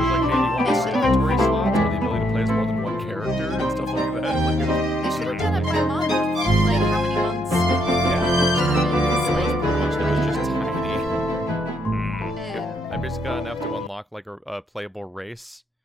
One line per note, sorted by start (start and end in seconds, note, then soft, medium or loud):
0.00 0.26 B1 medium
0.00 1.04 B2 medium
0.00 0.22 E4 medium
0.00 0.22 E4 loud
0.00 0.24 C6 medium
0.00 0.21 E6 loud
0.05 0.92 B3 medium
0.14 0.83 D4 medium
0.22 0.26 D4 medium
0.22 0.32 D4 medium
0.22 0.40 G4 medium
0.22 0.32 B5 medium
0.22 0.31 D6 medium
0.31 0.45 G3 medium
0.31 0.44 C4 medium
0.31 0.40 C4 medium
0.31 0.40 D4 medium
0.31 0.44 G4 medium
0.31 0.39 G4 medium
0.31 0.75 D5 medium
0.31 0.40 D5 medium
0.31 0.45 D5 medium
0.31 0.59 A5 medium
0.31 0.57 C6 loud
0.41 1.27 G4 medium
0.50 0.66 G5 medium
0.58 0.62 B3 medium
0.58 0.63 B3 medium
0.58 0.67 G5 medium
0.58 0.67 B5 medium
0.58 1.04 D6 medium
0.66 0.80 G3 medium
0.66 0.75 A3 loud
0.66 0.94 A3 medium
0.66 0.76 D4 medium
0.66 0.80 G4 medium
0.66 0.75 G4 medium
0.66 0.75 D5 medium
0.66 0.80 D5 medium
0.66 0.94 F5 medium
0.66 1.54 G5 medium
0.66 0.92 A5 loud
0.76 1.04 D5 medium
0.84 1.04 D4 medium
0.93 1.03 B3 medium
0.93 0.97 B3 medium
0.93 1.03 B3 medium
0.93 1.01 G5 medium
0.93 1.03 B5 medium
1.02 1.32 C2 loud
1.02 1.75 C3 medium
1.02 1.14 C4 loud
1.02 1.11 C4 loud
1.02 1.08 G5 loud
1.02 1.27 C6 loud
1.11 1.75 G3 medium
1.19 2.00 E4 medium
1.28 1.33 B3 loud
1.28 1.33 B3 medium
1.28 1.75 G4 medium
1.28 1.33 G5 medium
1.28 1.38 B5 loud
1.38 1.51 E3 medium
1.38 1.46 A3 medium
1.38 1.64 A3 medium
1.38 1.46 E4 medium
1.38 1.50 G4 medium
1.38 1.46 G4 medium
1.38 1.75 C5 medium
1.38 1.46 C5 medium
1.38 1.51 C5 medium
1.38 1.44 F5 loud
1.38 1.63 A5 loud
1.47 2.66 E5 medium
1.56 1.75 G5 medium
1.65 1.68 G3 medium
1.65 1.69 G3 medium
1.65 1.69 E5 medium
1.65 1.74 G5 medium
1.65 1.75 C6 medium
1.74 2.05 E2 medium
1.74 1.87 E3 medium
1.74 2.12 E3 medium
1.74 1.82 G#3 medium
1.74 1.87 G#3 medium
1.74 1.82 D4 medium
1.74 1.82 E4 medium
1.74 1.88 E4 medium
1.74 1.82 B4 medium
1.74 1.88 D5 medium
1.74 2.01 E5 medium
1.74 1.99 G#5 medium
1.92 2.12 D4 medium
2.01 2.05 B3 medium
2.01 2.37 E4 soft
2.01 2.05 G#5 medium
2.01 2.10 B5 medium
2.10 2.42 A1 medium
2.10 3.24 A2 medium
2.10 2.84 A3 medium
2.10 2.84 E5 medium
2.10 2.82 A5 medium
2.19 3.13 E3 soft
2.29 3.03 C4 soft
2.39 3.25 E4 soft
2.47 2.62 E3 soft
2.47 2.57 C4 soft
2.47 2.56 E4 soft
2.47 2.94 A4 medium
2.47 2.56 A4 soft
2.47 2.61 A4 medium
2.47 2.62 C5 soft
2.57 3.69 C5 soft
2.67 2.85 E5 soft
2.76 2.85 G4 soft
2.76 3.25 A5 soft
2.86 2.99 E3 soft
2.86 2.95 C4 soft
2.86 2.94 E4 soft
2.86 3.13 F4 medium
2.86 2.94 A4 soft
2.86 2.99 C5 soft
2.86 3.25 E5 soft
2.95 3.24 A4 soft
3.05 3.41 C4 soft
3.14 3.25 E3 soft
3.14 3.19 E4 soft
3.23 3.54 C2 medium
3.23 3.54 C3 medium
3.23 4.33 C3 medium
3.23 5.35 C4 medium
3.23 5.36 D#4 medium
3.23 3.30 G4 medium
3.23 3.49 D#5 medium
3.33 5.41 G3 soft
3.42 4.39 C4 soft
3.51 4.21 D#4 soft
3.51 3.59 C5 medium
3.51 3.55 G#5 medium
3.59 3.73 G3 soft
3.59 3.68 G3 soft
3.59 3.68 C4 soft
3.59 3.68 D#4 soft
3.59 3.73 D#4 medium
3.59 4.12 G4 soft
3.59 3.86 C5 medium
3.59 3.73 C5 medium
3.59 3.68 G5 medium
3.70 4.03 C5 soft
3.78 3.94 D#5 soft
3.87 3.91 C5 medium
3.87 4.84 G5 soft
3.87 3.91 G#5 medium
3.95 4.09 G3 soft
3.95 4.05 G3 soft
3.95 4.05 C4 soft
3.95 4.03 D#4 medium
3.95 4.09 D#4 medium
3.95 4.09 C5 medium
3.95 4.02 D5 medium
3.95 4.75 D#5 medium
3.95 4.04 A#5 medium
4.05 4.66 C5 soft
4.13 4.56 G4 medium
4.22 4.48 D#4 soft
4.22 4.31 C5 medium
4.22 4.32 G#5 medium
4.31 4.62 D#2 medium
4.31 5.41 D#3 medium
4.31 4.38 C5 medium
4.31 4.59 G5 medium
4.40 5.47 C4 soft
4.49 5.56 D#4 soft
4.58 5.28 G4 soft
4.58 4.63 G#4 medium
4.58 4.68 F5 medium
4.67 4.81 G3 medium
4.67 4.77 G3 medium
4.67 4.76 C4 medium
4.67 4.80 D#4 medium
4.67 4.76 D#4 medium
4.67 4.76 G4 medium
4.67 5.21 G4 medium
4.67 4.80 C5 medium
4.67 5.20 C5 medium
4.67 5.20 D#5 medium
4.76 5.11 D#5 soft
4.85 5.01 G5 soft
4.94 6.00 C6 medium
5.02 5.11 G3 medium
5.02 5.17 G3 medium
5.02 5.11 C4 medium
5.02 5.16 D#4 medium
5.02 5.12 D#4 medium
5.02 5.12 G4 medium
5.02 5.17 C5 medium
5.02 5.40 G5 medium
5.12 5.82 D#5 medium
5.21 5.74 C5 medium
5.30 5.40 G4 medium
5.38 5.69 F1 medium
5.38 5.69 F2 medium
5.38 7.50 F3 medium
5.38 7.46 G#3 medium
5.38 6.43 D#4 medium
5.38 5.45 G#4 medium
5.38 5.47 F5 medium
5.48 6.62 C4 soft
5.57 6.46 D#4 medium
5.66 6.35 G#4 medium
5.66 5.70 D#5 medium
5.66 5.69 C6 medium
5.74 5.83 F3 medium
5.74 5.87 G#3 medium
5.74 5.83 C4 medium
5.74 5.82 D#4 medium
5.74 5.87 D#4 medium
5.74 5.82 G#4 medium
5.74 6.26 C5 medium
5.74 5.87 C5 medium
5.74 5.81 D5 medium
5.74 5.82 A#5 medium
5.83 6.18 D#5 medium
5.93 6.09 G#5 medium
6.01 6.05 D#5 medium
6.01 6.04 C6 medium
6.01 8.58 C6 medium
6.09 6.18 F3 medium
6.09 6.22 G#3 medium
6.09 6.18 C4 medium
6.09 6.22 D#4 medium
6.09 6.18 D#4 medium
6.09 6.18 G#4 medium
6.09 6.22 C5 medium
6.09 6.36 G#5 medium
6.09 7.05 G#5 medium
6.09 6.17 D#6 medium
6.19 6.47 D#5 medium
6.28 6.88 C5 medium
6.36 6.79 G#4 medium
6.36 6.44 F5 medium
6.36 6.45 D6 medium
6.44 6.74 G#1 medium
6.44 7.52 G#2 medium
6.44 6.74 G#2 medium
6.44 7.50 F4 medium
6.44 6.50 F5 medium
6.44 6.71 C6 loud
6.54 7.52 G#3 soft
6.63 7.59 C4 medium
6.71 7.41 F4 medium
6.71 6.79 D5 medium
6.71 6.80 A#5 medium
6.79 6.89 F3 medium
6.79 6.93 G#3 medium
6.79 6.89 C4 medium
6.79 6.92 F4 medium
6.79 6.88 F4 medium
6.79 7.32 G#4 medium
6.79 6.88 G#4 medium
6.79 6.92 C5 medium
6.79 7.32 C5 medium
6.79 7.32 G#5 medium
6.89 7.23 C5 medium
6.97 7.14 F5 medium
7.06 7.52 G#5 medium
7.15 7.24 F3 medium
7.15 7.28 G#3 medium
7.15 7.24 C4 medium
7.15 7.23 F4 medium
7.15 7.28 F4 medium
7.15 7.23 G#4 medium
7.15 7.28 C5 medium
7.15 8.03 F5 medium
7.24 8.58 C5 medium
7.33 7.52 G#4 medium
7.42 7.77 F4 medium
7.51 7.82 F1 medium
7.51 7.82 F2 medium
7.51 9.64 F3 medium
7.51 7.58 F3 medium
7.51 8.58 A3 medium
7.51 7.58 C4 medium
7.51 7.58 D4 medium
7.51 9.64 F4 medium
7.51 7.58 A4 medium
7.51 9.59 D5 medium
7.51 7.84 F5 medium
7.51 7.84 C6 loud
7.60 8.58 C4 medium
7.69 7.76 F3 medium
7.69 7.76 C4 medium
7.69 8.73 D4 medium
7.69 7.76 D4 medium
7.69 7.76 A4 medium
7.78 8.47 F4 medium
7.86 8.18 F1 medium
7.86 8.17 F2 medium
7.86 7.93 F3 medium
7.86 7.99 A3 medium
7.86 7.93 C4 medium
7.86 7.93 D4 medium
7.86 7.99 F4 medium
7.86 8.39 A4 medium
7.86 7.93 A4 medium
7.86 8.20 F5 medium
7.86 8.21 D6 medium
7.95 8.29 D5 medium
8.04 8.11 F3 medium
8.04 8.11 C4 medium
8.04 8.11 D4 medium
8.04 8.11 A4 medium
8.04 8.21 F5 medium
8.13 8.58 A5 medium
8.21 8.53 F1 medium
8.21 8.53 F2 medium
8.21 8.28 F3 medium
8.21 8.35 A3 medium
8.21 8.29 C4 medium
8.21 8.29 D4 medium
8.21 8.35 F4 medium
8.21 8.29 A4 medium
8.21 9.08 F5 medium
8.21 8.56 B5 medium
8.21 8.56 G6 loud
8.30 9.00 D5 medium
8.39 8.46 F3 medium
8.39 8.46 C4 medium
8.39 8.46 D4 medium
8.39 8.47 A4 medium
8.39 8.58 A4 medium
8.48 8.82 F4 soft
8.56 8.88 D2 medium
8.56 8.88 D3 medium
8.56 9.61 D3 medium
8.56 8.63 F3 medium
8.56 8.64 B3 medium
8.56 9.64 B3 medium
8.56 8.64 D4 medium
8.56 8.64 B4 medium
8.56 8.74 B5 medium
8.56 8.75 F6 medium
8.66 9.79 B3 soft
8.74 8.81 F3 medium
8.74 8.81 B3 medium
8.74 10.37 D4 medium
8.74 8.82 D4 medium
8.74 8.82 B4 medium
8.74 8.82 G5 medium
8.74 8.82 E6 medium
8.83 9.53 F4 medium
8.91 9.24 D2 medium
8.91 9.23 D3 medium
8.91 8.99 F3 medium
8.91 8.99 B3 medium
8.91 9.05 B3 medium
8.91 9.00 D4 medium
8.91 9.05 F4 medium
8.91 9.44 B4 medium
8.91 8.99 B4 medium
8.91 9.44 F5 medium
8.91 9.44 D6 medium
9.01 9.35 D5 soft
9.09 9.17 F3 soft
9.09 9.17 B3 soft
9.09 9.17 D4 medium
9.09 9.17 B4 soft
9.09 9.26 F5 soft
9.18 10.37 B5 soft
9.27 9.59 D2 medium
9.27 9.59 D3 medium
9.27 9.35 F3 soft
9.27 9.35 B3 medium
9.27 9.40 B3 medium
9.27 9.34 D4 medium
9.27 9.40 F4 medium
9.27 9.34 B4 medium
9.27 9.64 F5 medium
9.36 10.37 D5 soft
9.44 9.52 F3 soft
9.44 9.52 B3 medium
9.44 9.51 D4 medium
9.44 9.52 B4 soft
9.44 10.06 B4 soft
9.54 9.64 F4 soft
9.62 9.95 D2 medium
9.62 10.37 D3 medium
9.62 9.94 D3 medium
9.62 9.70 E3 medium
9.62 10.35 G#3 medium
9.62 9.96 G#3 medium
9.62 9.70 B3 soft
9.62 11.67 E4 medium
9.62 9.96 E4 medium
9.62 9.70 E4 medium
9.62 9.70 G#4 medium
9.62 9.69 G#4 medium
9.62 10.37 B4 medium
9.62 9.88 D5 medium
9.71 10.36 G#3 soft
9.80 9.88 E3 soft
9.80 10.36 B3 soft
9.80 9.88 B3 soft
9.80 9.88 E4 soft
9.80 9.88 G#4 soft
9.89 10.62 E4 soft
9.89 10.00 A4 medium
9.89 9.94 F5 medium
9.98 10.31 D2 medium
9.98 10.31 D3 medium
9.98 10.06 E3 soft
9.98 10.35 G#3 soft
9.98 10.06 B3 soft
9.98 10.06 E4 soft
9.98 10.34 E4 medium
9.98 10.06 G#4 soft
9.98 10.26 G#4 medium
9.98 10.37 G#4 soft
9.98 10.25 E5 medium
10.07 10.37 B4 soft
10.16 10.24 E3 soft
10.16 10.24 B3 soft
10.16 10.24 E4 soft
10.16 10.24 G#4 soft
10.16 11.19 E5 soft
10.25 10.31 A4 medium
10.25 10.35 F5 medium
10.25 10.36 G#5 soft
10.34 10.68 C2 medium
10.34 10.74 C3 soft
10.34 10.68 C3 medium
10.34 10.43 E3 soft
10.34 10.72 A3 soft
10.34 11.51 A3 soft
10.34 10.43 C4 soft
10.34 10.42 E4 soft
10.34 10.53 E4 soft
10.34 10.42 A4 soft
10.34 10.42 B4 medium
10.34 11.48 C5 soft
10.34 10.43 G5 medium
10.44 11.50 A3 soft
10.54 10.62 E3 soft
10.54 10.81 C4 soft
10.54 10.62 C4 soft
10.54 10.63 D4 soft
10.54 10.61 E4 soft
10.54 10.61 A4 soft
10.63 10.90 E4 soft
10.63 10.73 A4 soft
10.63 10.68 F5 medium
10.72 11.06 E1 medium
10.72 11.06 E2 soft
10.72 11.47 E3 soft
10.72 10.81 E3 soft
10.72 11.47 A3 soft
10.72 11.47 C4 soft
10.72 10.81 C4 soft
10.72 10.80 E4 soft
10.72 10.80 A4 soft
10.72 11.47 A4 soft
10.72 11.47 E5 medium
10.82 11.50 C4 soft
10.91 11.01 E3 soft
10.91 11.01 C4 soft
10.91 10.98 E4 soft
10.91 11.66 E4 soft
10.91 10.99 A4 soft
11.02 11.50 A4 soft
11.10 11.44 E1 soft
11.10 11.19 E2 soft
11.10 11.19 E3 soft
11.10 11.19 C4 soft
11.10 11.18 E4 soft
11.10 11.18 A4 soft
11.10 11.50 C5 soft
11.21 13.87 E5 soft
11.29 11.38 E3 soft
11.29 11.38 C4 soft
11.29 11.36 E4 soft
11.29 11.36 A4 soft
11.29 11.50 A5 soft
11.39 11.43 A2 soft
11.39 11.50 C6 soft
11.47 11.82 E1 soft
11.47 11.56 G#2 medium
11.47 11.56 E3 soft
11.47 11.87 E3 soft
11.47 11.67 G#3 soft
11.47 11.67 B3 soft
11.47 11.56 B3 soft
11.47 11.55 E4 soft
11.47 11.55 G#4 soft
11.47 11.67 B4 soft
11.47 11.74 A5 medium
11.57 11.87 B3 soft
11.66 11.75 E3 soft
11.66 11.75 B3 soft
11.66 11.74 E4 soft
11.66 12.39 E4 soft
11.66 11.74 G#4 soft
11.77 11.84 A2 soft
11.77 11.87 G#4 soft
11.77 11.85 B5 soft
11.85 12.14 A1 medium
11.85 12.14 A2 medium
11.85 12.94 A2 soft
11.85 12.10 C6 medium
12.04 12.94 E3 soft
12.13 12.21 B5 medium
12.21 12.49 E3 soft
12.21 12.35 A3 soft
12.21 12.73 C4 soft
12.21 12.48 E4 soft
12.21 12.35 E4 soft
12.21 12.49 E4 medium
12.21 12.48 A4 soft
12.21 12.55 D5 soft
12.21 12.46 A5 medium
12.40 13.44 E4 soft
12.49 12.57 G5 medium
12.57 12.84 E3 soft
12.57 12.70 A3 soft
12.57 12.83 E4 soft
12.57 12.70 E4 soft
12.57 12.84 E4 soft
12.57 12.94 A4 soft
12.57 12.83 A4 soft
12.57 12.93 C5 soft
12.57 12.82 F5 medium
12.75 12.94 C4 soft
12.84 12.92 E5 medium
12.92 13.20 E1 medium
12.92 13.87 E2 medium
12.92 13.21 E2 medium
12.92 13.87 B4 medium
12.92 13.41 G#5 medium
13.10 13.87 B2 soft
13.27 13.79 D4 soft
13.27 13.40 D4 soft
13.27 13.54 D4 medium
13.27 13.54 E4 medium
13.27 13.41 E4 soft
13.27 13.53 G#4 medium
13.27 13.53 B4 soft
13.45 13.87 E4 soft
13.62 13.75 D4 soft
13.62 13.87 D4 medium
13.62 13.75 E4 soft
13.62 13.87 E4 medium
13.62 13.87 G#4 medium
13.62 13.87 B4 medium
13.62 13.87 B4 soft
13.62 13.87 B5 medium
13.80 13.87 D4 soft